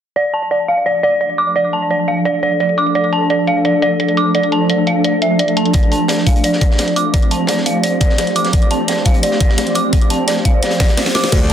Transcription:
0.16 F3 A3 D4 A4 D5, closed hi-hat
0.25 G4, closed hi-hat
0.34 A5, closed hi-hat
0.39 F5
0.46 C5
0.51 D5, closed hi-hat
0.68 F5, closed hi-hat
0.86 D5, closed hi-hat
1.03 D5, closed hi-hat
1.21 D5, closed hi-hat
1.29 closed hi-hat
1.38 D6, closed hi-hat
1.56 D5, closed hi-hat
1.64 closed hi-hat
1.73 A5, closed hi-hat
1.90 D5, closed hi-hat
2.08 F5, closed hi-hat
2.25 D5, closed hi-hat
2.43 D5, closed hi-hat
2.60 D5, closed hi-hat
2.69 closed hi-hat
2.78 D6, closed hi-hat
2.86 closed hi-hat
2.95 D5, closed hi-hat
3.04 closed hi-hat
3.13 A5, closed hi-hat
3.30 D5, closed hi-hat
3.47 F5, closed hi-hat
3.65 D5, closed hi-hat
3.82 D5, closed hi-hat
4.00 D5, closed hi-hat
4.08 closed hi-hat
4.17 D6, closed hi-hat
4.35 D5, closed hi-hat
4.43 closed hi-hat
4.52 A5, closed hi-hat
4.70 D5, closed hi-hat
4.87 F5, closed hi-hat
5.04 D5, closed hi-hat
5.22 E5, closed hi-hat
5.39 D5, closed hi-hat
5.48 closed hi-hat
5.57 A5, closed hi-hat
5.66 closed hi-hat
5.73 C4 D5, kick, closed hi-hat
5.83 closed hi-hat
5.92 A5, closed hi-hat
6.08 D5, snare, closed hi-hat
6.18 snare
6.27 F5, kick, closed hi-hat
6.36 closed hi-hat
6.44 D5, closed hi-hat
6.52 snare
6.61 D5, kick, closed hi-hat
6.71 snare
6.78 D5, snare, closed hi-hat
6.88 closed hi-hat
6.96 D6, closed hi-hat
7.14 D5, kick, closed hi-hat
7.22 closed hi-hat
7.31 A5, closed hi-hat
7.47 D5, snare, closed hi-hat
7.57 snare
7.66 F5, closed hi-hat
7.83 D5, closed hi-hat
8.01 D5, kick, closed hi-hat
8.09 snare
8.18 D5, snare, closed hi-hat
8.27 closed hi-hat
8.36 D6, closed hi-hat
8.45 snare, closed hi-hat
8.53 D5, kick, closed hi-hat
8.62 closed hi-hat
8.71 A5, closed hi-hat
8.88 D5, snare, closed hi-hat
8.97 snare
9.05 F5, kick, closed hi-hat
9.14 closed hi-hat
9.23 D5, closed hi-hat
9.31 snare
9.40 D5, kick, closed hi-hat
9.49 snare
9.58 D5, snare, closed hi-hat
9.67 closed hi-hat
9.75 D6, closed hi-hat
9.93 D5, kick, closed hi-hat
10.02 closed hi-hat
10.10 A5, closed hi-hat
10.28 D5, snare, closed hi-hat
10.36 snare
10.45 F5, kick, closed hi-hat
10.62 D5, snare, closed hi-hat
10.71 snare, closed hi-hat
10.80 D5, kick, snare, closed hi-hat
10.88 snare, closed hi-hat
10.97 D5, snare, closed hi-hat
11.06 snare, closed hi-hat
11.14 D6, snare, closed hi-hat
11.24 snare, closed hi-hat
11.32 D2 D3 F3 A3 F4 D5, kick, closed hi-hat, crash
11.41 closed hi-hat

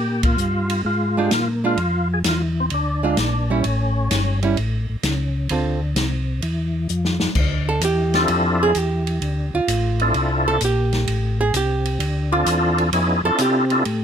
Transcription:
Already playing: A#2 G4
0.23 F4, kick, ride
0.37 G2, hi-hat pedal
0.70 ride
0.85 G#2 F4
1.17 G#3 D4 F4 G4
1.31 A#2 F4, snare, hi-hat pedal, ride
1.64 G#3 D4 F4
1.77 F2, ride
2.14 G#4
2.24 E2, snare, hi-hat pedal, ride
2.28 F4
2.60 C4
2.70 D2 D4, ride
3.03 G#3 D4 F4
3.17 A#1 D4, snare, hi-hat pedal, ride
3.50 G3 C#4 E4
3.64 A1, ride
4.11 G1, snare, hi-hat pedal, ride
4.42 G3 C#4 E4, ride
4.57 A1, ride
4.90 A1
5.03 C#2, snare, hi-hat pedal, ride
5.49 D2 D3 C4 F4 A4, ride
5.96 C2, snare, hi-hat pedal, ride
6.42 E2, ride
6.89 F2, hi-hat pedal
7.05 snare
7.20 F2, snare
7.35 D2, kick, crash
7.69 A4
7.81 E2 G4, hi-hat pedal, ride
8.14 C4 D4 E4 F4 A4, snare, ride
8.28 F2, ride
8.63 G#4
8.75 E2 G4, hi-hat pedal, ride
9.07 ride
9.21 D2, ride
9.54 D2 F4
9.68 A1, hi-hat pedal, ride
10.00 C4 D4 E4 F4 A4, ride
10.14 C2, ride
10.48 A4
10.61 A#1 G4, hi-hat pedal, ride
10.93 snare, ride
11.07 A1, ride
11.41 G#4
11.54 C2 G4, hi-hat pedal, ride
11.85 ride
11.99 D2, ride
12.32 C4 D4 F4 A4
12.46 E2, hi-hat pedal, ride
12.78 ride
12.92 F2 B3 C#4 D#4 E4 G#4, ride
13.24 F2 C4 D4 E4 F4 A4
13.38 C3 G4, hi-hat pedal, ride
13.70 C4 D4 E4 F4 A4, ride
13.85 A2, ride

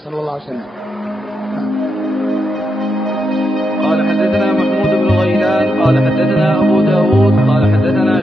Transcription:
0.26 G#3 D#5
0.94 C4
1.17 D#4
4.32 G#2
4.58 G#3
4.83 D#3
5.09 G#2
5.34 G#3
5.59 D#4
5.85 C3
6.10 C3
6.36 D#3
6.61 G#3
6.87 D#3
7.12 G#2
7.37 C3
7.63 G#2
7.88 G#2
8.14 C3

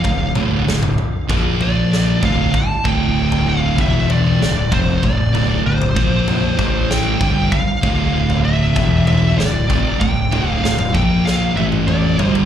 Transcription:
Already playing: F5
0.04 D1 D2 A2, kick, floor tom
0.35 D1 D2 A2 D3, floor tom
0.66 D1 D2 A2, snare
0.83 floor tom, mid tom
0.98 mid tom
1.29 A#1 A#2 F3 A#3, kick, floor tom, mid tom
1.61 D5, floor tom
1.93 snare
2.23 D1 D2 A2 D3 F5, kick, floor tom, mid tom
2.54 A5, kick, floor tom
2.85 D1 D2 A2 D3 G5, kick, floor tom
3.32 floor tom
3.49 F5
3.78 E1 E2 B2 E3 E5, kick, floor tom, mid tom
4.10 D5, floor tom
4.40 D1 D2 A2, snare
4.71 F1 F2 C3 F3 C5, kick, floor tom, mid tom
5.03 D1 D2 A2 D5, kick, floor tom
5.33 D1 D2 A2 D3, floor tom
5.65 D1 D2 A2 C5
5.82 floor tom
5.95 A#1 A#2 F3 A#3, kick
6.28 floor tom, mid tom
6.57 A1 A2 E3 A3, kick, floor tom
6.91 G5, snare
7.20 G1 G2 D3 G3, kick, floor tom, mid tom
7.52 F5, kick, floor tom
7.82 D1 D2 A2 D3, kick, floor tom
8.30 floor tom
8.44 E5
8.75 E1 E2 B2 E3, kick, floor tom, mid tom
9.07 E5, floor tom
9.37 D1 D2 A2 D5, snare
9.68 F1 F2 C3 F3, kick, floor tom, mid tom
9.99 D1 D2 A2 G5, kick, floor tom
10.31 D1 D2 A2 D3, floor tom
10.50 F5
10.62 D1 D2 A2 F5, snare
10.79 floor tom, mid tom
10.93 A#1 A#2 F3 A#3 G5, kick, mid tom
11.25 F5, snare
11.55 A1 A2 E3 A3 E5, high tom
11.72 high tom
11.87 D5, mid tom
12.18 G1 G2 D3 G3, floor tom
12.35 floor tom

